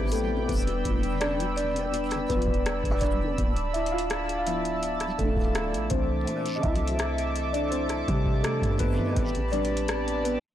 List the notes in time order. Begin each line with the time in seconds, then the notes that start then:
Already playing: A1 G3 B3 C4 D4 G4 B4 C5 D5 G5 B5 D6
0.12 A3 A4, closed hi-hat
0.48 E1 G3 B3 D4 B4 D5 B5 E6, kick, closed hi-hat
0.67 closed hi-hat
0.85 E1, kick, closed hi-hat
1.03 closed hi-hat
1.20 D4 D5, cross-stick, closed hi-hat
1.40 closed hi-hat
1.57 D4 D5, closed hi-hat
1.76 closed hi-hat
1.94 closed hi-hat
2.11 cross-stick, closed hi-hat
2.29 E1 B3 B4, kick, closed hi-hat
2.42 closed hi-hat
2.47 kick
2.54 closed hi-hat
2.66 cross-stick, closed hi-hat
2.84 E1, kick, closed hi-hat
3.01 D4 D5, kick, closed hi-hat
3.38 D1 A5, kick, closed hi-hat
3.56 closed hi-hat
3.73 E4 E5, closed hi-hat
3.85 E5, closed hi-hat
3.91 F4 F5
3.98 closed hi-hat
4.10 cross-stick, closed hi-hat
4.29 closed hi-hat
4.39 F5
4.46 F3 B3 E4 E5, closed hi-hat
4.65 closed hi-hat
4.83 closed hi-hat
5.00 cross-stick, closed hi-hat
5.18 D1 A3 A4, kick, closed hi-hat
5.37 kick
5.55 cross-stick, closed hi-hat
5.74 A1, closed hi-hat
5.90 C2 E3 A3 C4 D4 A4 C5 E5 A5 D6, kick, closed hi-hat
6.27 closed hi-hat
6.46 closed hi-hat
6.55 D#5
6.63 C2 E4 E5, kick, closed hi-hat
6.75 closed hi-hat
6.87 closed hi-hat
6.99 cross-stick, closed hi-hat
7.18 closed hi-hat
7.36 closed hi-hat
7.53 D4 D5, closed hi-hat
7.71 C4 C5, closed hi-hat
7.89 cross-stick, closed hi-hat
8.07 C3 G3 G4, kick, closed hi-hat
8.26 kick
8.43 A3 A4, cross-stick, closed hi-hat
8.62 G2, kick, closed hi-hat
8.79 B3 B4, kick, closed hi-hat
9.16 A1 G4 D5 A5 B5, kick, closed hi-hat
9.35 closed hi-hat
9.52 G3 B3 C4 D4 D5, closed hi-hat
9.65 closed hi-hat
9.77 closed hi-hat
9.88 cross-stick, closed hi-hat
10.08 closed hi-hat
10.24 B3 B4, closed hi-hat